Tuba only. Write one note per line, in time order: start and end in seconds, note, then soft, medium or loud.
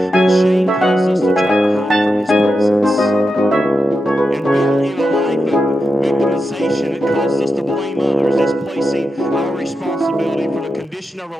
0.14 0.67 F#3 loud
0.82 1.24 F#3 medium
1.22 1.33 F#2 loud
1.36 1.46 F#2 medium
1.49 1.81 G#2 loud
1.89 2.20 G#2 medium
2.29 2.50 G#2 loud
2.56 2.88 G#2 loud
2.97 3.28 G#2 medium
3.37 3.48 G#2 medium
3.51 3.61 D2 medium
3.64 3.96 C#2 medium
4.05 4.36 C#2 medium
4.46 4.87 C#3 medium
5.26 5.50 D#2 medium
5.53 5.77 C#2 medium
5.80 6.43 C#2 loud
6.62 6.93 C#2 medium
7.02 7.75 C#2 medium
7.95 8.58 C#2 loud
8.78 9.09 C#2 medium
9.19 9.70 C#2 medium
10.12 10.54 C#2 medium
10.67 10.78 C#2 medium